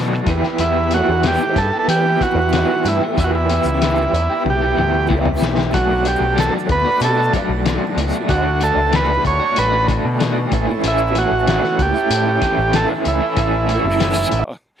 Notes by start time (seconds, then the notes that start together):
Already playing: B2 D3 F#3 A3 D4 F#4 A4 A5
0.00 F#4
0.26 E2 E3 G3 B3 B4 B5, kick, closed hi-hat
0.30 E4 G4 E5
0.43 B3 E4 G4, snare
0.58 E2 E3 B3 E4, closed hi-hat
0.63 E4 G4
0.91 E3 B3 F#4, closed hi-hat
0.95 E4 G4
1.09 E2
1.23 E3 B3 E4, snare, closed hi-hat
1.27 G4
1.41 B3 E4 G4
1.56 G2 A4, muted clean electric guitar stroke, kick, closed hi-hat
1.73 B3 E4 G4
1.79 A4
1.88 E3 G4, closed hi-hat
2.06 B3 E4 G4
2.21 E3 B3 E4 F#4, kick, closed hi-hat
2.25 G4
2.35 E2
2.52 E3 B3 E4 G4, snare, closed hi-hat
2.85 G2 E3 B3 E4 G4 D5, closed hi-hat
3.01 B3 E4 G4
3.17 E2 E3 B3 E4 G4, kick, closed hi-hat
3.24 F#4
3.35 E4
3.49 E3 B3 E4 G4, closed hi-hat
3.65 C#2
3.81 E3 B3 E4 G4, snare, closed hi-hat
3.96 B3 E4 G4
4.13 E2, muted clean electric guitar stroke, closed hi-hat
4.30 B3 E4 G4
4.45 B1, high tom
4.50 G4
4.61 B3 E4 G4
4.76 D2 E3 B3 E4 G4, mid tom
5.08 C#2 E3 B3 E4 G4, kick
5.26 mid tom
5.39 B1 E3 B3 E4, snare
5.43 G4
5.56 B3 E4 G4, snare
5.71 B1 B2 F#3 A3 D4 F#4, kick, closed hi-hat
5.76 A5
6.04 F#3 A3 D4 G4, closed hi-hat
6.08 F#4
6.20 B1
6.35 B2 F#3 A3 D4 F#4, snare, closed hi-hat
6.39 A4
6.53 A3 D4 F#4
6.69 D2 B4, muted clean electric guitar stroke, kick, closed hi-hat
6.85 A3 D4 F#4
7.01 B2 A4, closed hi-hat
7.16 A3 D4 F#4
7.33 F#3 A3 D4 F#4, kick, closed hi-hat
7.49 B1
7.65 B2 F#3 A3 D4 F#4, snare, closed hi-hat
7.96 C#2 F#3 A3 D4 F#4, closed hi-hat
8.12 A3 D4 F#4
8.27 D2 D3 A3 D4 F#4 A4, kick, closed hi-hat
8.60 D3 A3 D4 F#4 A4, closed hi-hat
8.76 C#2
8.92 D3 A3 D4 F#4, snare, closed hi-hat
8.96 B4
9.08 A3 D4 F#4
9.24 D2 C#5, muted clean electric guitar stroke, kick, closed hi-hat
9.40 A3 D4 F#4
9.56 A1 B4, closed hi-hat
9.70 A3 D4 F#4
9.87 D3 A3 D4 F#4, kick, closed hi-hat
10.05 B2
10.19 D3 A3 D4 F#4, snare, closed hi-hat
10.50 A1 A2 E3 A3 C#4 E4 C#5, kick, closed hi-hat
10.67 A3 C#4 E4
10.82 A1 A2 E3 A3 C#4 E4, closed hi-hat
10.88 E4
11.15 E3 A3 C#4 E4 F#4, closed hi-hat
11.31 A1
11.46 A2 E3 A3 C#4 E4, snare, closed hi-hat
11.62 A3 C#4 E4, snare
11.79 C#2 G4, muted clean electric guitar stroke, kick, closed hi-hat
11.94 A3 C#4 E4
12.10 A2, closed hi-hat
12.25 A3 C#4 E4
12.41 E3 A3 C#4 E4, kick, snare, closed hi-hat
12.58 A1
12.72 A2 E3 A3 C#4 A4, snare, closed hi-hat
12.76 E4
13.03 C#2 E3 A3 C#4 E4, closed hi-hat
13.08 E4
13.20 A3 C#4 E4
13.36 A1 A2 E3 A3 C#4 E4, kick, closed hi-hat
13.66 E3 A3 C#4 E4, closed hi-hat
13.84 F#1
13.99 A2 E3 A3 C#4 E4, snare, closed hi-hat
14.13 A3 C#4 E4
14.31 A1, muted clean electric guitar stroke, closed hi-hat